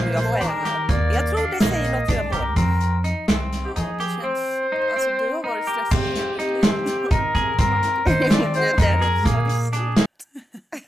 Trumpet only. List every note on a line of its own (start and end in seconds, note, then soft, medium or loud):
0.00 0.45 C5 medium
0.44 0.92 A#4 medium
0.90 1.39 D5 medium
1.38 1.63 F5 medium
1.61 2.11 D#5 medium
2.10 2.34 D5 medium
2.33 2.56 A#4 medium
2.57 3.01 A#4 medium
3.65 3.70 G4 medium
3.76 4.21 G#4 medium
4.23 5.39 C5 medium
5.44 5.93 A#4 medium
5.92 6.39 G4 medium
6.39 7.12 G4 medium
7.11 7.59 A#4 medium
7.59 8.08 A#4 medium
8.06 8.30 C5 medium
8.31 8.53 D5 medium
8.55 8.81 C5 medium
8.80 9.27 A#4 medium
9.26 9.60 G#4 medium
9.74 10.06 G#4 medium